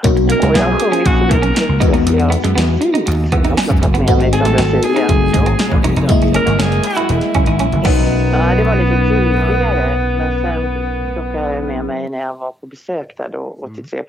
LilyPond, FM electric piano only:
\new Staff \with { instrumentName = "FM electric piano" } { \time 4/4 \key b \major \tempo 4 = 119 <ais cis' dis' fis'>2.~ <ais cis' dis' fis'>8 <gis b dis' fis'>8~ | <gis b dis' fis'>2.~ <gis b dis' fis'>8 r8 | <a bis dis' fis'>1 | <gis ais e' dis''>2.~ <gis ais e' dis''>8 <fis cis' dis' ais'>8~ |
<fis cis' dis' ais'>1~ | <fis cis' dis' ais'>1 | }